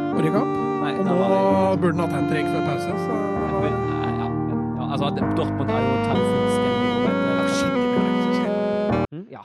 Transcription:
Already playing: G2 D3 A#3 D4 F4
0.13 A#3 G4
0.36 D3
0.59 A#3
0.81 D4
1.04 A#3 G4
1.27 D4
1.50 G2
1.74 D3
1.97 F3 F4
2.20 D3
2.42 F3
2.66 D4
2.89 F3 G4
3.12 D4
3.36 D#2
3.58 A#2
3.82 D#3
4.05 A#2
4.29 D#3
4.52 A#3
4.74 D#3
4.98 G3
5.21 G#1 G#2
5.68 A#3
6.13 F#3 G#3 B3
7.05 F#3 G#3 B3 C#4
7.76 B3
7.96 F#3 G#3 B3
8.46 G#3
8.89 D#1 D#2 G3

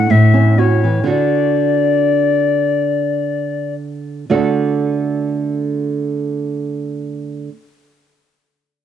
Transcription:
Already playing: A3 F#5
0.10 A2 E5
0.34 C#4
0.58 C#4 F#4 C#5
0.84 E3
1.04 D3 D4 F#4
1.10 D5
4.30 D3 A3 F#4 A4 D5 F#5

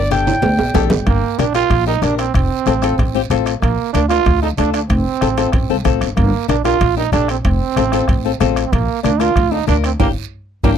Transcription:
Already playing: G1
0.11 D4 G4 A4 G5, bombo rim, cowbell, high conga, short guiro
0.27 high conga, high timbale, short guiro
0.42 D2, cowbell, high conga, low timbale, long guiro
0.59 A#1, low timbale
0.74 A1 D4 G4 A4, bombo low, bombo rim, cowbell, low conga, low timbale, short guiro
0.90 G1, low conga, low timbale, short guiro
1.06 G1 A#3, bombo low, bombo rim, high conga, high timbale, long guiro
1.38 A#1 D4 G4 A#4, bombo rim, high conga, high timbale, short guiro
1.54 D4 F4 G4 A#4, bombo rim, high timbale, short guiro
1.70 A#1, bombo low, bombo rim, high conga, low conga, high timbale, long guiro
1.86 D4 D#4 G4 A#4
2.02 A#1 D4 G4 A#4, bombo rim, high conga, low conga, high timbale, short guiro
2.18 C4, bombo rim, high timbale, short guiro
2.34 F1 C4, bombo low, bombo rim, high conga, high timbale, long guiro
2.66 A1 C4 F4 A4, bombo rim, high conga, high timbale, short guiro
2.82 C4 F4 A4, bombo rim, high timbale, short guiro
2.98 A1, bombo low, bombo rim, high conga, low conga, high timbale, long guiro
3.15 C4 F4 G4
3.30 A1 C4 F4 A4, bombo rim, high conga, low conga, high timbale, short guiro
3.46 bombo rim, high timbale, short guiro
3.61 A#1 A#3, bombo low, bombo rim, high conga, high timbale, long guiro
3.93 D2 D4 F4 A#4, bombo rim, high conga, high timbale, short guiro
4.09 D4 F4 A#4, bombo rim, high timbale, short guiro
4.26 D2, bombo low, bombo rim, high conga, low conga, high timbale, long guiro
4.42 D4 D#4 F4 A4
4.57 D2 D4 F4 A4, bombo rim, high conga, high timbale, short guiro
4.73 D4, bombo rim, high timbale, short guiro
4.89 F1 C4, bombo low, bombo rim, high conga, high timbale, long guiro
5.21 A1 C4 F4 A4, bombo rim, high conga, high timbale, short guiro
5.37 C4 F4 A4, bombo rim, high timbale, short guiro
5.52 A1, bombo low, bombo rim, high conga, low conga, high timbale, long guiro
5.70 C2 C4 F4 A4
5.84 A1 C4 F4 A4, bombo low, bombo rim, high conga, high timbale, short guiro
6.01 G1, bombo rim, high timbale, short guiro
6.17 G1 A#3, bombo low, bombo rim, high conga, low conga, high timbale, long guiro
6.48 A#1 D4 G4 A#4, bombo rim, high conga, high timbale, short guiro
6.64 D4 F4 G4 A#4, bombo rim, high timbale, short guiro
6.81 A#1, bombo low, bombo rim, high conga, low conga, high timbale, long guiro
6.97 D4 D#4 G4 A#4
7.12 A#1 D4 G4 A4, bombo rim, high conga, low conga, high timbale, short guiro
7.28 C4, bombo rim, high timbale, short guiro
7.44 F1 C4, bombo low, bombo rim, high conga, high timbale, long guiro
7.76 A1 C4 F4 A4, bombo rim, high conga, high timbale, short guiro
7.92 C4 F4 A4, bombo rim, high timbale, short guiro
8.08 A1, bombo low, bombo rim, high conga, low conga, high timbale, long guiro
8.25 C4 F4 A4
8.40 A1 C4 F4 A4, bombo rim, high conga, low conga, high timbale, low timbale, short guiro
8.56 bombo rim, high timbale, short guiro
8.66 C4
8.72 A#1 A#3, bombo low, bombo rim, high conga, low conga, high timbale, long guiro
9.03 D2 D4 F4 A#4, bombo rim, high conga, high timbale, short guiro
9.20 D4 F4 A#4, bombo rim, high timbale, short guiro
9.36 D2, bombo low, bombo rim, high conga, low conga, high timbale, long guiro
9.51 D4 D#4 F4 A4
9.67 D2 D4 F4 A#4, bombo rim, high conga, low conga, high timbale, short guiro
9.84 C4, bombo rim, high timbale, short guiro
10.00 G1 A#3 D4 G4, bombo low, low conga, high timbale, long guiro
10.64 G1 A#3 D4 G4, bombo low, low conga, high timbale, long guiro

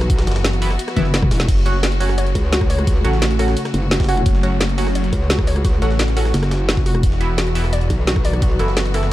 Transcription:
Already playing: E3 B3 F#4
0.01 cross-stick, snare, closed hi-hat
0.10 B1, kick, closed hi-hat, ride
0.18 snare, ride
0.27 F#1, snare, closed hi-hat, ride
0.32 snare, ride
0.36 snare, ride
0.44 snare, closed hi-hat, ride
0.53 snare, closed hi-hat
0.62 E3 B3 E4, open hi-hat, ride
0.70 cross-stick, snare
0.79 closed hi-hat, ride
0.88 cross-stick, snare, closed hi-hat
0.96 F#1 E3 B3 E4, kick, closed hi-hat, high tom, ride
1.05 snare
1.14 snare, closed hi-hat, ride
1.22 kick, cross-stick, mid tom
1.31 E1, snare, open hi-hat, ride
1.40 cross-stick, snare
1.48 F#1 C#3 A3, kick, closed hi-hat, crash, ride
1.57 snare
1.66 F#3 C#4 F#4, closed hi-hat, ride
1.83 F#4, snare, closed hi-hat, ride
1.92 closed hi-hat
2.00 F#3 C#4 F#4, snare, open hi-hat, ride
2.09 cross-stick, snare
2.18 C#5, closed hi-hat, ride
2.27 closed hi-hat
2.35 C#2, kick, closed hi-hat, ride
2.53 F#4, snare, closed hi-hat, ride
2.61 kick, cross-stick
2.70 C#5, open hi-hat, ride
2.79 cross-stick, closed hi-hat
2.87 C#2 F#4, kick, closed hi-hat, ride
3.04 A1 F#3 C#4 F#4 A4, closed hi-hat, ride
3.13 snare
3.22 F#4, snare, closed hi-hat, ride
3.31 snare, closed hi-hat
3.39 F#3 C#4 F#4 A4, open hi-hat, ride
3.48 cross-stick, snare
3.57 closed hi-hat, ride
3.65 cross-stick, snare, closed hi-hat
3.74 F#1, closed hi-hat, ride
3.91 F#4, snare, closed hi-hat, ride
4.00 kick, snare, ride
4.04 snare, ride
4.09 F#3 C#4 F#4, open hi-hat, ride
4.17 closed hi-hat
4.26 F#1, kick, closed hi-hat, ride
4.35 snare
4.43 F#3 C#4 F#4, closed hi-hat, ride
4.61 F#4, snare, closed hi-hat, ride
4.69 closed hi-hat
4.78 F#3 C#4 F#4, snare, open hi-hat, ride
4.87 cross-stick, snare
4.95 C#5, closed hi-hat, ride
5.04 closed hi-hat
5.13 C#2, kick, closed hi-hat, ride
5.30 F#4, snare, closed hi-hat, ride
5.39 kick, cross-stick
5.47 C#5, open hi-hat, ride
5.56 cross-stick, closed hi-hat
5.65 C#2 F#4, kick, closed hi-hat, ride
5.82 A1 F#3 C#4 F#4 A4, closed hi-hat, ride
5.91 snare
5.99 F#4, snare, closed hi-hat, ride
6.08 snare, closed hi-hat
6.17 F#3 C#4 F#4 A4, open hi-hat, ride
6.25 cross-stick, snare
6.34 F#1, snare, closed hi-hat, ride
6.43 cross-stick, snare, closed hi-hat
6.51 snare, closed hi-hat, ride
6.69 F#4, snare, closed hi-hat, ride
6.77 kick, snare
6.82 F1
6.86 F#4, open hi-hat, ride
6.95 cross-stick, closed hi-hat
7.03 E1 E3 B3 F#4, kick, closed hi-hat, ride
7.12 snare
7.21 E3 B3 E4, closed hi-hat, ride
7.38 F#4, snare, closed hi-hat, ride
7.47 closed hi-hat
7.55 E3 B3 E4, snare, open hi-hat, ride
7.64 cross-stick, snare
7.73 D5, closed hi-hat, ride
7.81 closed hi-hat
7.90 B1, kick, closed hi-hat, ride
8.07 F#4, snare, closed hi-hat, ride
8.16 kick, cross-stick
8.25 D5, open hi-hat, ride
8.33 cross-stick, closed hi-hat
8.42 B1 F#4, kick, closed hi-hat, ride
8.59 F#1 E3 B3 E4 A4, closed hi-hat, ride
8.68 snare
8.77 F#4, snare, closed hi-hat, ride
8.85 snare, closed hi-hat
8.94 E3 B3 E4 A4, open hi-hat, ride
9.03 cross-stick, snare

